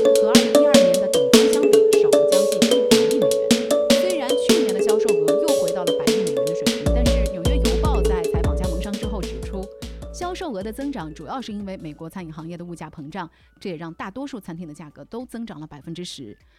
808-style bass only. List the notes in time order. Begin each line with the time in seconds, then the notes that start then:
6.86 A1
7.06 A1
7.45 A1
7.85 A1
8.34 A1
8.64 A1
9.03 A1
9.43 A1
9.82 A1
10.02 A1
10.22 A1
10.61 A1
10.81 G#1
11.01 A1
11.50 A1
11.80 A1
12.19 A1
12.49 C#3
12.59 A1
12.88 A2
12.98 A1